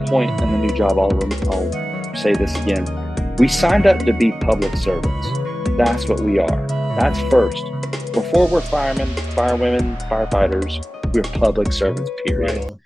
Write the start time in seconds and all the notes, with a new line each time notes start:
Already playing: C#3 E3 G#3 B3 E4 B4 C#5
0.07 C#3 E5 B5, closed hi-hat
0.28 G#2 E3 C#5
0.38 C#2, kick, closed hi-hat
0.48 C#2 G#3 B4
0.69 B3, cross-stick, closed hi-hat
0.90 closed hi-hat
1.01 C#5
1.10 C#2 C#3, kick
1.21 A#4, cross-stick, closed hi-hat
1.31 B4, snare, closed hi-hat
1.38 closed hi-hat
1.42 C#2, kick, closed hi-hat
1.52 G#3 E5, snare, open hi-hat
1.63 E2
1.72 D#3 F#3 D#4 A#4 D#5 F#5, closed hi-hat
1.93 F#3 C#5
2.04 closed hi-hat
2.13 A#3 C#5 G#5
2.34 D#2 C#4, kick, closed hi-hat
2.55 snare, closed hi-hat
2.62 closed hi-hat
2.66 D#5, closed hi-hat
2.76 D#3, closed hi-hat
2.86 D#5, closed hi-hat
2.96 F#5
3.17 D#1 A#3, kick, closed hi-hat
3.38 D#3 F#5, closed hi-hat
3.58 F#3 D#5
3.69 A#1, kick, closed hi-hat
3.79 D#2 A#3 C#5
3.90 cross-stick
4.00 C#4, cross-stick, closed hi-hat
4.21 closed hi-hat
4.31 D#5
4.41 D#1 D#3, kick
4.52 D#5, closed hi-hat
4.62 A#5, snare, closed hi-hat
4.73 D#1, kick
4.83 A#3 C#6, closed hi-hat
4.94 C#1
5.03 C#2 C#3 G#3 E4 B4 C#5 B5, kick, closed hi-hat
5.24 C#3 E3 B4
5.35 closed hi-hat
5.45 G#3 B4 C#6
5.65 C#2 B3, kick, closed hi-hat
5.86 snare, closed hi-hat
5.93 closed hi-hat
5.97 C#5, closed hi-hat
6.06 C#3, closed hi-hat
6.18 C#5, closed hi-hat
6.27 E5
6.48 C#3 G#3, kick, closed hi-hat
6.69 C#3 E5 B5, closed hi-hat
6.90 G#2 E3 C#5
7.00 C#2, kick, closed hi-hat
7.10 C#2 G#3 B4
7.31 B3, cross-stick, closed hi-hat
7.52 closed hi-hat
7.63 C#5
7.73 C#3
7.83 A#4, cross-stick, closed hi-hat
7.93 B4, snare, closed hi-hat
8.00 closed hi-hat
8.07 closed hi-hat
8.14 G#3 E5, snare, open hi-hat
8.34 D#1 D#5, kick, closed hi-hat, downlifter
8.55 C#5
8.66 closed hi-hat
8.76 C#5
8.97 D#2, kick, closed hi-hat
9.17 snare, closed hi-hat
9.24 closed hi-hat
9.28 D#5, closed hi-hat
9.38 closed hi-hat
9.48 D#5, closed hi-hat
9.59 F#5
9.79 D#1, kick, closed hi-hat
10.00 F#5, closed hi-hat
10.21 D#5
10.31 A#1, kick, closed hi-hat
10.41 D#2 C#5
10.52 cross-stick
10.62 cross-stick, closed hi-hat
10.83 closed hi-hat
10.94 D#5
11.03 D#1, kick
11.14 D#5, closed hi-hat
11.24 snare, closed hi-hat
11.35 D#1, kick
11.45 closed hi-hat
11.56 C#1
11.65 C#2 C#5, kick, closed hi-hat
11.86 C#3 B4
11.97 closed hi-hat
12.07 B4
12.28 C#2, kick, closed hi-hat
12.48 snare, closed hi-hat
12.55 C#5, closed hi-hat
12.62 closed hi-hat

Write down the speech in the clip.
point in the new job, I'll, I'll say this again. We signed up to be public servants. That's what we are. That's first. Before we're firemen, firewomen, firefighters, we're public servants, period. Right on,